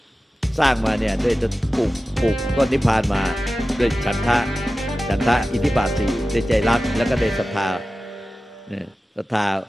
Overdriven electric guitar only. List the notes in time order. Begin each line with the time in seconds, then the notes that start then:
2.17 C4
3.15 G3
3.25 G3
3.47 A#3
3.80 G3
3.90 G3
4.23 A#3
4.34 G3
4.56 G3
4.77 C4
4.88 D4
4.99 G4
5.21 G3
5.32 G3
5.64 C4
6.62 G3
6.73 G3
6.95 A#3
7.17 G3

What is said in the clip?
สร้างมาเนี่ยด้วยจะปลูกปลูกต้นนิพพานมาด้วยฉันทะฉันทะอิทธิบาทสี่ได้ใจรัก แล้วก็ได้ศรัทธาเนี่ยศรัทธา